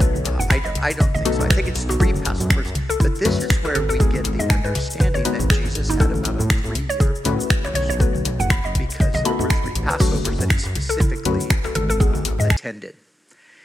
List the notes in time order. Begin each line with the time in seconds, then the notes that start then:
Already playing: B1
0.00 A3 B3 D#4 F#4 A4 B4, kick, djembe bass, shaker
0.15 high conga, shaker
0.25 B1, open hi-hat, djembe slap, muted conga, djembe tone
0.39 F#1 F#5, low conga, shaker
0.50 B5, finger snap, kick, djembe tone, shaker
0.64 F#1 D#5, djembe slap, shaker
0.75 open hi-hat, mid tom, muted conga, djembe bass
0.90 djembe tone, shaker
0.99 D#5, kick, mid tom, muted conga, low conga, shaker
1.14 A1 D#5, djembe tone, high conga, shaker
1.25 B1 A3 B3 D#4 F#4 A4, open hi-hat
1.39 A3 B3 D#4 F#4 A4, muted conga, low conga, shaker
1.50 B4, finger snap, kick, djembe tone, shaker
1.64 muted conga, low conga, shaker
1.75 B1, open hi-hat, djembe tone
1.89 F#4, djembe slap, muted conga, shaker
2.00 F#1 F#3 A3 C#4 F#4 A4, kick, djembe tone, djembe bass, shaker
2.14 high conga, shaker
2.25 F#1, open hi-hat, djembe slap, muted conga, djembe tone
2.39 F#2, low conga, shaker
2.50 finger snap, kick, muted conga, shaker
2.64 F#2, djembe slap, djembe tone, shaker
2.75 open hi-hat, mid tom, muted conga, djembe bass
2.89 A4, djembe tone, shaker
3.00 E4, kick, mid tom, shaker
3.15 shaker
3.25 F#2 F#3 A3 C#4 F#4 B4, open hi-hat, djembe slap, high conga, djembe tone
3.39 muted conga, shaker
3.50 finger snap, kick, djembe tone, shaker
3.64 A4, muted conga, djembe slap, shaker
3.75 G#1 A4, open hi-hat, high conga
3.89 A4, muted conga, djembe tone, shaker
3.99 G#3 B3 D#4 F#4 G#4, kick, djembe bass, shaker
4.14 djembe tone, high conga, shaker
4.24 G#1, open hi-hat, djembe slap, muted conga
4.39 G#2 D#5, low conga, shaker
4.50 G#5, finger snap, kick, muted conga, djembe tone, shaker
4.64 G#2 B4, djembe slap, shaker
4.75 open hi-hat, mid tom, muted conga, djembe tone, djembe bass
4.90 shaker
5.00 B4, kick, mid tom, muted conga, low conga, shaker
5.14 G#1 C#5, djembe tone, high conga, shaker
5.25 G#3 B3 D#4 F#4 B4, open hi-hat
5.39 G#1, muted conga, djembe tone, low conga, shaker
5.50 G#4, finger snap, kick, shaker
5.64 muted conga, low conga, shaker
5.75 open hi-hat, djembe tone
5.89 F#1 D#4, muted conga, djembe slap, shaker
6.00 A1 A3 C#4 E4 F#4 A4, kick, djembe tone, djembe bass, shaker
6.14 high conga, shaker
6.24 A1, open hi-hat, djembe slap, muted conga
6.39 A2, djembe tone, low conga, shaker
6.50 finger snap, kick, muted conga, shaker
6.64 A2, djembe slap, djembe tone, shaker
6.75 open hi-hat, mid tom, muted conga, djembe bass
6.89 C#5, shaker
7.00 G#4, kick, mid tom, muted conga, djembe tone, shaker
7.15 shaker
7.24 A2 A3 C#4 E4 F#4 B4, open hi-hat, djembe slap, djembe tone, high conga
7.39 muted conga, shaker
7.50 finger snap, kick, shaker
7.64 C#5, muted conga, djembe slap, djembe tone, shaker
7.74 B1 C#5, open hi-hat, high conga
7.89 C#5, muted conga, djembe tone, shaker
7.99 A3 B3 D#4 F#4 A4 B4, kick, djembe bass, shaker
8.15 high conga, shaker
8.25 B1, open hi-hat, muted conga, djembe slap, djembe tone
8.39 F#1 F#5, low conga, shaker
8.50 B5, finger snap, kick, muted conga, high conga, djembe tone, shaker
8.64 F#1 D#5, djembe slap, shaker
8.75 kick, open hi-hat, mid tom, muted conga, djembe bass
8.89 djembe tone, shaker
9.00 D#5, kick, mid tom, muted conga, low conga, shaker
9.13 B1 D#5, djembe slap, high conga, djembe tone, shaker
9.25 A3 B3 D#4 F#4 A4 B5, open hi-hat
9.39 A3 B3 D#4 F#4 A4, muted conga, low conga, shaker
9.50 B5, finger snap, kick, djembe tone, shaker
9.64 muted conga, low conga, shaker
9.75 A1, open hi-hat, djembe tone
9.89 B4, djembe slap, muted conga, shaker
10.00 F#1 F#3 A3 C#4 F#4 A4, kick, crash, djembe tone, djembe bass, shaker
10.14 high conga, shaker
10.25 F#1, open hi-hat, djembe slap, muted conga, djembe tone
10.39 F#2, low conga, shaker
10.50 finger snap, kick, shaker
10.63 F#2, djembe slap, djembe tone, shaker
10.75 open hi-hat, mid tom, muted conga, djembe bass
10.89 A4, djembe tone, shaker
11.00 E4, kick, mid tom, muted conga, shaker
11.16 shaker
11.25 F#2 F#3 A3 C#4 F#4 B4, open hi-hat, djembe slap, djembe tone, high conga
11.40 muted conga, shaker
11.50 finger snap, kick, djembe tone, shaker
11.64 A4, djembe slap, muted conga, shaker
11.75 G#1 A4, open hi-hat, high conga
11.89 A4, muted conga, djembe tone, shaker
12.00 G#3 B3 D#4 F#4 G#4, kick, djembe bass, shaker
12.13 djembe tone, high conga, shaker
12.25 G#1, open hi-hat, djembe slap, muted conga
12.39 G#2 D#5, low conga, shaker
12.50 G#5, finger snap, kick, djembe tone, shaker